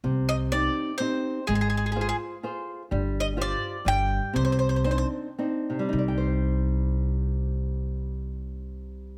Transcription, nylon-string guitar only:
\new Staff \with { instrumentName = "Nylon-string guitar" } { \time 3/4 \key c \minor \tempo 4 = 121 c4 <c' ees' g'>4 <c' ees' g'>4 | aes4 <f' aes' c''>4 <f' aes' c''>4 | g4 <f' g' c''>4 g4 | c4 <c' d' ees'>4 <c' d' ees'>4 |
<c g ees' c'' d'' g''>2.~ | <c g ees' c'' d'' g''>2. | }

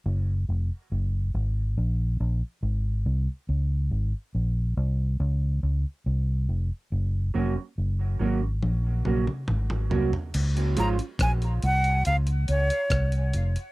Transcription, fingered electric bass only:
\new Staff \with { instrumentName = "Fingered electric bass" } { \clef bass \time 4/4 \key des \major \tempo 4 = 70 ges,,8 f,,16 r16 ges,,8 aes,,8 bes,,8 bes,,16 r16 aes,,8 c,16 r16 | des,8 aes,,16 r16 bes,,8 c,8 des,8 des,16 r16 c,8 f,,16 r16 | ges,,8 f,,16 r16 ges,,8 aes,,8 bes,,8 bes,,16 r16 aes,,8 c,16 r16 | des,8 aes,,16 r16 bes,,8 c,8 des,8 des,16 r16 c,8 f,,16 r16 | }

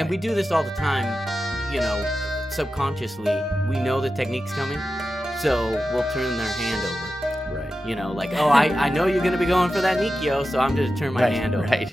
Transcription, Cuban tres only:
\new Staff \with { instrumentName = "Cuban tres" } { \time 4/4 \key g \minor \tempo 4 = 121 r8 d''4 g'8 d''8 f'4 ees''8 | ees'4 g'8 bes'4 ees'4 f'8~ | f'8 d''4 g'8 d''8 f'4 ees''8 | ees'4 g'8 bes'4 ees'4 f'8~ |
f'8 d''4 g'8 d''8 f'4 ees''8 | ees'4 g'8 bes'4 ees'4 f'8 | }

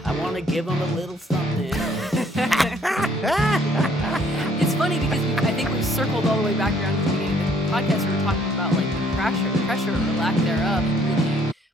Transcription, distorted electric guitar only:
\new Staff \with { instrumentName = "Distorted electric guitar" } { \clef bass \time 4/4 \key g \major \tempo 4 = 146 <d, a, d>8 r4 <d, a, d>8 r4 <d, a, d>8 r8 | <d, a, d>8 r4 <d, a, d>8 r4 <d, a, d>8 r8 | <d, a, d>4 <d, a, d>8 <a, d>4 <a, d>8 <d, a, d>4 | <d, a, d>4 <d, a, d>8 <a, d>4 <a, d>8 <d, a, d>4 |
<g, d g>4 <g, d g>8 <d g>4 <d g>8 <g, d g>4 | <c g c'>4 <c g c'>8 <g c'>4 <g c'>8 <c g c'>4 | <d, a, d>4 <d, a, d>8 <a, d>4 <a, d>8 <d, a, d>4 | }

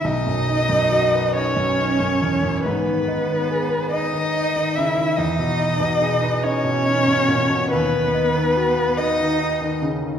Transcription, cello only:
\new Staff \with { instrumentName = "Cello" } { \time 6/8 \key b \major \tempo 4. = 47 dis'4. cis'4. | b4. dis'4 e'8 | dis'4. cis'4. | b4. dis'4 r8 | }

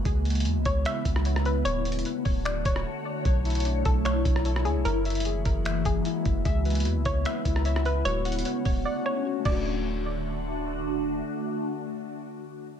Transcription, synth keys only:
\new Staff \with { instrumentName = "Synth keys" } { \time 4/4 \key d \lydian \tempo 4 = 150 r1 | r1 | cis''8 e'8 d'4 e'8 d'8 cis''8 e'8 | e'8 e''8 gis'4 e''4 e'4 |
e''8 b'8 e'4 b'8 e'8 e''8 b'8 | fis'8 fis''8 cis''4 fis''4 fis'8 <a d' fis'>8~ | <a d' fis'>1~ | <a d' fis'>1 | }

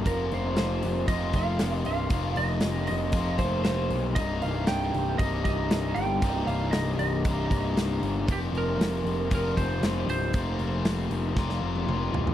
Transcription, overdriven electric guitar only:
\new Staff \with { instrumentName = "Overdriven electric guitar" } { \clef bass \time 4/4 \key f \dorian \tempo 4 = 117 <f, c f bes c' f'>2 <f, c f bes c' f'>2 | <f, c f bes c' f'>2 <f, c f bes c' f'>2 | <c, g, c g bes ees'>2 <c, g, c g bes ees'>2 | <c, g, c g bes ees'>2 <c, g, c g bes ees'>2 |
<f, c f bes c' f'>2 <f, c f bes c' f'>2 | <f, c f bes c' f'>2 <f, c f bes c' f'>2 | }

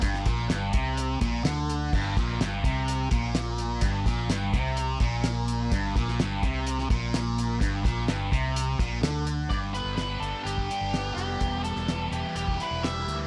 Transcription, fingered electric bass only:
\new Staff \with { instrumentName = "Fingered electric bass" } { \clef bass \time 4/4 \key e \phrygian \tempo 4 = 127 g,,8 bes,,8 g,,8 c,4 bes,,8 d,4 | g,,8 bes,,8 g,,8 c,4 bes,,4. | g,,8 bes,,8 g,,8 c,4 bes,,4. | g,,8 bes,,8 g,,8 c,4 bes,,4. |
g,,8 bes,,8 g,,8 c,4 bes,,8 d,4 | g,,8. g,,8. g,,16 r16 g,,8 r16 g,,8. f,,8 | e,,8. e,,8. e,,16 r16 e,,8 r16 e,,8. d,8 | }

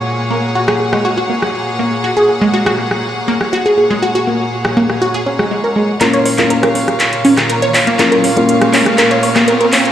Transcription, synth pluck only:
\new Staff \with { instrumentName = "Synth pluck" } { \time 4/4 \key bes \minor \tempo 4 = 121 r8 bes16 r16 ges'16 aes'16 aes'16 aes16 ges'16 ges'16 bes16 r8. bes16 r16 | ges'16 aes'16 aes'16 aes16 ges'16 ges'16 bes16 r8. bes16 r16 ges'16 aes'16 aes'16 aes16 | ges'16 ges'16 bes16 r8. bes16 r16 ges'16 aes'16 des'16 aes16 aes16 bes'16 aes16 r16 | bes'16 des''16 des''16 bes16 bes'16 bes'16 des'16 r8. des'16 r16 bes'16 des''16 des''16 bes16 |
bes'16 bes'16 des'16 r8. des'16 r16 bes'16 des''16 des''16 bes16 bes'16 bes'16 des'16 r16 | }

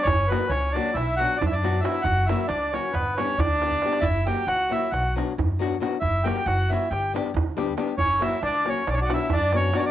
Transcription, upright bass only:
\new Staff \with { instrumentName = "Upright bass" } { \clef bass \time 9/8 \tempo 4. = 91 fis,,4 cis,4 b,,4 fis,4. | fis,,4 cis,4 g,,4 d,4. | fis,,4 cis,4 b,,4 fis,4. | fis,,4 fis,,4 g,,4 d,4. |
fis,,4 cis,4 b,,4 fis,4. | }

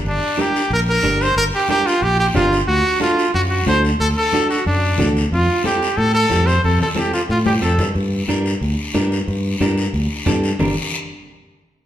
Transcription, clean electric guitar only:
\new Staff \with { instrumentName = "Clean electric guitar" } { \time 4/4 \key g \minor \tempo 4 = 182 r4 <d' g' bes'>8 r4. <d' g' bes'>8 r8 | r4 <d' g' bes'>8 r4. <d' g' bes'>8 r8 | r4 <d' fis' a'>8 r4. <d' fis' a'>8 r8 | r4 <d' fis' a'>8 r4. <d' fis' a'>8 r8 |
r4 <c' f' a'>8 r4. <c' f' g'>8 r8 | r4 <c' f' a'>8 r4. <c' f' a'>8 r8 | r4 <d' g' bes'>8 r4. <d' g' bes'>8 r8 | r4 <d' g' bes'>8 r4. <d' g' a'>8 r8 |
<d' g' bes'>8 r2. r8 | }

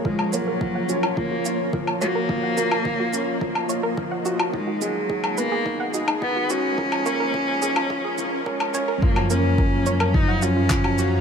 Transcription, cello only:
\new Staff \with { instrumentName = "Cello" } { \time 4/4 \key fis \major \tempo 4 = 107 gis8 fis4. ais4 r8 ais8~ | ais2.~ ais8 r8 | gis8 fis4 ais4 r8 b8 cis'8~ | cis'2. gis4 |
ais8 cis'4. dis'8 cis'4. | }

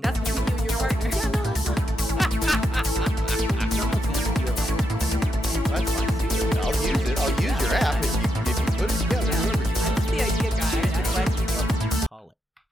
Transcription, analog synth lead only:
\new Staff \with { instrumentName = "Analog synth lead" } { \time 4/4 \key a \major \tempo 4 = 139 a'16 a16 a16 e'16 a16 a16 e'16 a16 a16 a16 e'16 a16 a16 e'16 a16 a16 | e'16 a16 a16 r16 a16 a16 e'16 a16 a'4.~ a'16 r16 | g'16 a16 a16 e'16 a16 a16 d'16 a16 a16 a16 d'16 a16 a16 e'16 a16 a16 | d'16 a16 a16 r16 a16 a16 a'16 a16 a'4.~ a'16 r16 |
a'16 a16 a16 e'16 a16 a16 e'16 a16 a16 a16 e'16 a16 a16 e'16 a16 a16 | e'16 a16 a16 r16 a16 a16 e'16 a16 a'4.~ a'16 r16 | a'16 a16 a16 e'16 a16 a16 e'16 a16 a16 a16 e'16 a16 a16 e'16 a16 a16 | }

